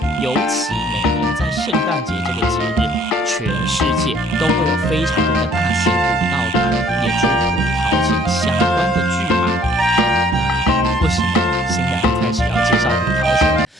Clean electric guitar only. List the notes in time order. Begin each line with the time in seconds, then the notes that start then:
0.36 D4 F4 A4
1.04 D4 F4 A#4
1.73 D#4 G4 C5
2.42 F4 A4 C5
3.12 F4 A4 D5
3.81 D#4 G4 C5
4.49 D4 F4 A#4
5.17 D#4 G4 C5
5.86 F4 A4 C5
6.54 F4 A4 C5
7.23 F4 A#4 D5
7.92 D#4 G4 C5
8.61 F4 A4 C5
9.30 F4 A4 C5
9.98 F4 A#4 D5
10.68 D#4 G4 C5
11.36 F4 A4 C5
12.04 F4 A4 C5
12.72 F4 A#4 D5
13.41 D#4 G4 C5